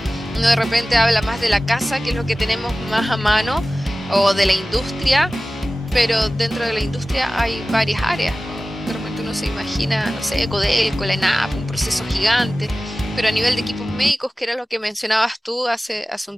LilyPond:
<<
  \new Staff \with { instrumentName = "Distorted electric guitar" } { \clef bass \time 4/4 \key fis \minor \tempo 4 = 102 <fis, cis fis>8 <fis, cis>8 <cis gis cis'>8 <fis, cis>8 <fis, cis fis>8 <fis, cis>8 <d a d'>8 <fis, cis>8 | <b, fis b>8 <fis, cis fis>8 <fis, cis>8 <gis, dis gis>8 <fis, cis>8 <fis, cis fis>4 <a, e a>8 | <fis, cis fis>8 <fis, cis>8 <cis gis cis'>8 <fis, cis>8 <fis, cis fis>8 <fis, cis>8 <d a d'>8 <fis, cis>8 | <b, fis b>8 <fis, cis fis>8 <fis, cis>8 <gis, dis gis>8 <gis, dis gis>2 |
<fis, cis fis>8 <fis, cis>8 <cis gis cis'>8 <fis, cis>8 <fis, cis fis>8 <fis, cis>8 <d a d'>8 <fis, cis>8 | <b, fis b>8 <fis, cis fis>8 <fis, cis>8 <gis, dis gis>8 <gis, dis gis>2 | }
  \new Staff \with { instrumentName = "Distorted electric guitar" } { \clef bass \time 4/4 \key fis \minor <fis, cis fis>8 <fis, cis>8 <cis gis cis'>8 <fis, cis>8 <fis, cis fis>8 <fis, cis>8 <d a d'>8 <fis, cis>8 | <b, fis b>8 <fis, cis fis>8 <fis, cis>8 <gis, dis gis>8 <fis, cis>8 <fis, cis fis>4 <a, e a>8 | <fis, cis fis>8 <fis, cis>8 <cis gis cis'>8 <fis, cis>8 <fis, cis fis>8 <fis, cis>8 <d a d'>8 <fis, cis>8 | <b, fis b>8 <fis, cis fis>8 <fis, cis>8 <gis, dis gis>8 <gis, dis gis>2 |
<fis, cis fis>8 <fis, cis>8 <cis gis cis'>8 <fis, cis>8 <fis, cis fis>8 <fis, cis>8 <d a d'>8 <fis, cis>8 | <b, fis b>8 <fis, cis fis>8 <fis, cis>8 <gis, dis gis>8 <gis, dis gis>2 | }
  \new Staff \with { instrumentName = "Picked electric bass" } { \clef bass \time 4/4 \key fis \minor fis,,8 fis,,8 cis,8 fis,,8 fis,,8 fis,,8 d,8 fis,,8 | b,,8 fis,,8 fis,,8 gis,,8 fis,,8 fis,,4 a,,8 | fis,,8 fis,,8 cis,8 fis,,8 fis,,8 fis,,8 d,8 fis,,8 | b,,8 fis,,8 fis,,8 gis,,8 gis,,2 |
fis,,8 fis,,8 cis,8 fis,,8 fis,,8 fis,,8 d,8 fis,,8 | b,,8 fis,,8 fis,,8 gis,,8 gis,,2 | }
  \new DrumStaff \with { instrumentName = "Drums" } \drummode { \time 4/4 <cymc bd>8 <cymc bd>8 <cymc sn>8 <cymc bd>8 <cymc bd>8 <cymc bd>8 <cymc sn>8 <cymc bd>8 | <cymc bd>8 <cymc bd>8 <cymc sn>8 <cymc bd>8 <cymc bd>8 <cymc bd>8 <cymc sn>8 <cymc bd>8 | <cymc bd>8 <cymc bd>8 <cymc sn>8 <cymc bd>8 <cymc bd>8 <cymc bd>8 <cymc sn>8 <cymc bd>8 | <cymc bd>8 <cymc bd>8 <cymc sn>8 <cymc bd>8 <cymc bd>8 cymc8 <cymc sn>8 cymc8 |
<cymc bd>8 <cymc bd>8 <cymc sn>8 <cymc bd>8 <cymc bd>8 <cymc bd>8 <cymc sn>8 <cymc bd>8 | <cymc bd>8 <cymc bd>8 <cymc sn>8 <cymc bd>8 <cymc bd>8 cymc8 sn8 toml16 sn16 | }
>>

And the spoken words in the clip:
Uno de repente habla más de la casa, que es lo que tenemos más a mano, o de la industria, pero dentro de la industria hay varias áreas. De repente uno se imagina, no sé, Codelco, la ENAP, un proceso gigante pero a nivel de equipos médicos, que era lo que mencionabas tú hace, hace un